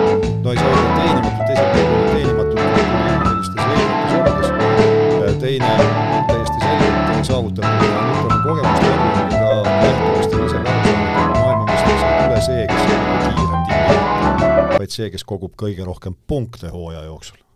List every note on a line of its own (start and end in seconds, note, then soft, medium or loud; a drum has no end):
0.00 0.10 A2 medium
0.00 0.11 G3 medium
0.00 0.11 B3 medium
0.00 0.11 C#4 medium
0.00 0.16 A4 medium
0.05 0.18 G2 medium
0.05 closed hi-hat medium
0.22 0.49 A1 medium
0.22 kick loud
0.22 closed hi-hat medium
0.55 0.68 E2 medium
0.55 0.72 A2 medium
0.55 1.20 G3 medium
0.55 0.72 G3 medium
0.55 1.20 B3 medium
0.55 0.73 B3 medium
0.55 0.73 C#4 medium
0.55 1.20 C#4 medium
0.55 1.21 E4 medium
0.55 1.21 A4 medium
0.55 snare soft
0.55 closed hi-hat medium
0.68 0.98 E2 medium
0.68 0.72 C6 medium
0.73 1.12 A2 medium
0.73 1.12 G3 medium
0.73 1.12 B3 medium
0.73 1.12 C#4 medium
0.73 0.89 C#6 loud
0.73 snare loud
0.73 closed hi-hat medium
0.90 1.06 B5 medium
1.06 1.19 F#2 medium
1.06 1.23 A5 medium
1.06 closed hi-hat medium
1.23 1.49 A2 medium
1.23 1.40 F#5 medium
1.23 kick loud
1.23 snare soft
1.23 closed hi-hat medium
1.40 1.56 E5 medium
1.55 1.69 G2 medium
1.55 1.72 A2 medium
1.55 1.73 G3 medium
1.55 1.73 B3 medium
1.55 1.73 C#4 medium
1.55 1.74 C#5 medium
1.55 closed hi-hat medium
1.73 1.99 E2 medium
1.73 2.12 A2 medium
1.73 2.13 G3 medium
1.73 2.13 B3 medium
1.73 2.13 C#4 medium
1.73 1.90 B4 medium
1.73 kick medium
1.73 snare loud
1.73 closed hi-hat medium
1.90 2.07 A4 medium
2.06 2.20 C#2 medium
2.06 2.23 F#4 medium
2.06 closed hi-hat medium
2.23 2.50 D2 medium
2.23 2.71 A3 medium
2.23 2.73 F#4 loud
2.23 kick loud
2.23 closed hi-hat medium
2.57 2.70 G2 medium
2.57 2.73 D3 medium
2.57 2.73 F#3 medium
2.57 3.22 F#3 medium
2.57 2.74 C4 medium
2.57 3.23 C4 medium
2.57 3.23 D4 medium
2.57 2.74 E4 medium
2.57 3.23 E4 medium
2.57 3.23 A4 medium
2.57 closed hi-hat medium
2.74 3.00 D2 medium
2.74 3.13 D3 medium
2.74 3.13 F#3 medium
2.74 3.14 C4 medium
2.74 3.14 E4 medium
2.74 snare loud
2.74 closed hi-hat medium
3.07 3.21 D2 medium
3.07 closed hi-hat medium
3.21 3.51 F#2 medium
3.21 3.25 D#6 medium
3.21 kick loud
3.25 3.58 E6 loud
3.25 closed hi-hat medium
3.58 3.72 A2 medium
3.58 3.74 D3 medium
3.58 3.74 F#3 medium
3.58 3.75 C4 medium
3.58 3.75 E4 medium
3.58 3.75 D6 medium
3.58 closed hi-hat medium
3.75 4.02 B2 medium
3.75 4.14 D3 medium
3.75 4.14 F#3 medium
3.75 4.15 C4 medium
3.75 4.15 E4 medium
3.75 3.92 C6 medium
3.75 kick medium
3.75 snare loud
3.75 closed hi-hat medium
3.92 4.09 A5 medium
4.08 4.22 C3 medium
4.08 4.74 F#3 medium
4.08 4.74 C4 medium
4.08 4.74 D4 medium
4.08 4.74 E4 medium
4.08 4.74 A4 medium
4.08 4.25 E5 medium
4.08 closed hi-hat medium
4.26 4.52 D2 medium
4.26 4.42 D5 medium
4.26 kick loud
4.26 closed hi-hat medium
4.43 4.60 C5 medium
4.59 4.73 A2 medium
4.59 4.76 D3 medium
4.59 4.76 F#3 medium
4.59 4.76 C4 medium
4.59 4.77 E4 medium
4.59 4.76 A4 medium
4.59 closed hi-hat medium
4.76 5.03 A2 medium
4.76 5.16 D3 medium
4.76 5.16 F#3 medium
4.76 5.16 C4 medium
4.76 5.16 E4 medium
4.76 5.26 A4 loud
4.76 snare loud
4.76 closed hi-hat medium
5.10 5.23 B2 medium
5.10 closed hi-hat medium
5.27 5.53 D3 medium
5.27 kick loud
5.27 closed hi-hat medium
5.60 5.74 C3 medium
5.60 5.76 D3 medium
5.60 5.77 F#3 medium
5.60 5.77 C4 medium
5.60 5.78 E4 medium
5.60 5.78 A5 medium
5.60 snare soft
5.60 closed hi-hat medium
5.77 6.04 A2 medium
5.77 6.16 D3 medium
5.77 6.17 F#3 medium
5.77 6.17 C4 medium
5.77 6.17 E4 medium
5.77 5.95 D5 medium
5.77 kick medium
5.77 snare loud
5.77 closed hi-hat medium
5.95 6.11 A5 medium
6.08 6.24 B2 medium
6.08 6.12 G#5 medium
6.12 6.28 A5 loud
6.12 closed hi-hat medium
6.29 6.55 D2 medium
6.29 6.45 D5 medium
6.29 kick loud
6.29 closed hi-hat medium
6.46 6.62 A5 medium
6.61 6.75 G2 medium
6.61 6.78 D3 medium
6.61 6.78 F#3 medium
6.61 6.78 C4 medium
6.61 6.79 E4 medium
6.61 7.12 A5 loud
6.61 closed hi-hat medium
6.79 7.05 D2 medium
6.79 7.18 D3 medium
6.79 7.18 F#3 medium
6.79 7.10 F#3 medium
6.79 7.18 C4 medium
6.79 7.10 C4 medium
6.79 7.10 D4 medium
6.79 7.18 E4 medium
6.79 7.11 E4 medium
6.79 7.11 A4 medium
6.79 snare loud
6.79 closed hi-hat medium
7.12 7.26 D2 medium
7.12 closed hi-hat medium
7.29 7.55 F#2 medium
7.29 kick loud
7.29 closed hi-hat medium
7.62 7.76 A2 medium
7.62 7.78 D3 medium
7.62 7.78 F#3 medium
7.62 7.79 C4 medium
7.62 7.79 E4 medium
7.62 7.80 E6 medium
7.62 closed hi-hat medium
7.79 8.06 B2 medium
7.79 8.19 D3 medium
7.79 8.19 F#3 medium
7.79 8.19 C4 medium
7.79 8.19 E4 medium
7.79 7.96 D#6 medium
7.79 kick medium
7.79 snare loud
7.79 closed hi-hat medium
7.96 8.13 D6 medium
8.13 8.27 G1 medium
8.13 8.30 C6 medium
8.13 snare soft
8.13 closed hi-hat medium
8.30 8.56 A1 medium
8.30 8.47 E6 loud
8.30 kick loud
8.30 closed hi-hat medium
8.48 8.64 C6 medium
8.62 8.76 E2 medium
8.62 8.79 A2 medium
8.62 9.28 G3 medium
8.62 8.80 G3 medium
8.62 9.28 B3 medium
8.62 8.80 B3 medium
8.62 9.28 C#4 medium
8.62 8.80 C#4 medium
8.62 9.28 E4 medium
8.62 9.29 A4 medium
8.62 8.81 A5 medium
8.62 snare soft
8.62 closed hi-hat medium
8.80 9.07 E2 medium
8.80 9.20 A2 medium
8.80 9.20 G3 medium
8.80 9.20 B3 medium
8.80 9.20 C#4 medium
8.80 8.98 G5 medium
8.80 snare loud
8.80 closed hi-hat medium
8.99 9.15 A5 medium
9.14 9.27 F#2 medium
9.14 9.32 G5 medium
9.14 closed hi-hat medium
9.30 9.57 A2 medium
9.30 9.49 E5 loud
9.30 kick loud
9.30 closed hi-hat medium
9.50 9.66 C5 medium
9.64 9.78 G2 medium
9.64 9.80 A2 medium
9.64 9.81 G3 medium
9.64 9.81 B3 medium
9.64 9.81 C#4 medium
9.64 9.82 E5 loud
9.64 closed hi-hat medium
9.81 10.08 E2 medium
9.81 10.21 A2 medium
9.81 10.21 G3 medium
9.81 10.21 B3 medium
9.81 10.21 C#4 medium
9.81 9.99 C5 medium
9.81 kick medium
9.81 snare loud
9.81 closed hi-hat medium
10.00 10.49 A4 medium
10.15 10.29 F#1 medium
10.15 closed hi-hat medium
10.32 10.59 E1 medium
10.32 10.63 F#3 medium
10.32 10.63 B3 medium
10.32 10.63 D4 medium
10.32 10.64 E4 medium
10.32 10.64 G#4 medium
10.32 kick loud
10.32 closed hi-hat medium
10.66 10.80 A1 medium
10.66 10.82 E3 medium
10.66 10.83 G#3 medium
10.66 10.83 D4 loud
10.66 10.83 F#4 loud
10.66 snare soft
10.66 closed hi-hat medium
10.83 11.09 E1 loud
10.83 11.23 E3 medium
10.83 11.23 G#3 medium
10.83 11.23 D4 medium
10.83 11.23 F#4 medium
10.83 snare loud
10.83 closed hi-hat medium
11.15 11.30 E1 medium
11.15 11.32 F#3 medium
11.15 11.32 B3 medium
11.15 11.32 D4 medium
11.15 11.32 E4 medium
11.15 11.33 G#4 medium
11.15 11.19 B5 medium
11.15 11.35 C6 loud
11.15 closed hi-hat soft
11.34 11.60 G#1 medium
11.34 11.51 E5 loud
11.34 kick loud
11.34 closed hi-hat medium
11.47 11.54 B5 medium
11.52 11.68 C6 medium
11.68 11.81 B1 medium
11.68 11.83 E3 medium
11.68 11.84 G#3 medium
11.68 11.84 D4 medium
11.68 11.84 F#4 medium
11.68 11.85 E5 medium
11.68 snare soft
11.68 closed hi-hat medium
11.84 12.11 C#2 medium
11.84 12.24 E3 medium
11.84 12.24 G#3 medium
11.84 12.24 D4 medium
11.84 12.24 F#4 medium
11.84 12.01 C6 medium
11.84 kick medium
11.84 snare loud
11.84 closed hi-hat medium
12.02 12.18 E5 loud
12.14 12.31 D2 medium
12.14 12.19 D#5 medium
12.19 12.68 E5 medium
12.19 closed hi-hat medium
12.36 12.62 E1 medium
12.36 kick loud
12.36 closed hi-hat medium
12.68 12.82 B1 medium
12.68 12.85 E3 medium
12.68 13.33 F#3 medium
12.68 12.85 G#3 medium
12.68 13.34 B3 medium
12.68 12.86 D4 medium
12.68 13.34 D4 medium
12.68 13.34 E4 medium
12.68 12.86 F#4 medium
12.68 13.35 G#4 medium
12.68 snare soft
12.68 closed hi-hat medium
12.85 13.12 B1 medium
12.85 13.25 E3 medium
12.85 13.25 G#3 medium
12.85 13.26 D4 medium
12.85 13.26 F#4 medium
12.85 snare loud
12.85 closed hi-hat medium
13.19 13.33 C#2 medium
13.19 closed hi-hat medium
13.37 13.63 E2 medium
13.37 13.53 C6 loud
13.37 kick loud
13.37 closed hi-hat medium
13.53 13.70 G5 medium
13.69 13.83 D2 medium
13.69 13.85 E3 medium
13.69 13.86 G#3 medium
13.69 13.86 D4 medium
13.69 13.86 F#4 medium
13.69 13.88 E5 medium
13.69 closed hi-hat medium
13.87 14.14 B1 medium
13.87 14.26 E3 medium
13.87 14.26 G#3 medium
13.87 14.26 D4 medium
13.87 14.26 F#4 medium
13.87 14.05 D5 medium
13.87 kick medium
13.87 snare loud
13.87 closed hi-hat medium
14.02 14.08 B5 medium
14.07 14.22 C6 loud
14.20 14.34 C#2 medium
14.20 14.78 F#3 medium
14.20 14.78 C4 medium
14.20 14.78 D4 medium
14.20 14.78 E4 medium
14.20 14.78 F#4 medium
14.20 closed hi-hat medium
14.24 14.39 A5 medium
14.38 14.65 D2 medium
14.38 14.57 E5 loud
14.38 kick loud
14.38 closed hi-hat medium
14.57 14.72 D5 medium
14.68 14.78 G2 medium
14.68 14.78 D3 medium
14.68 14.78 C4 medium
14.68 14.78 E4 medium
14.68 14.78 F#4 loud
14.68 14.73 C#5 medium
14.68 closed hi-hat medium
14.74 14.78 D5 medium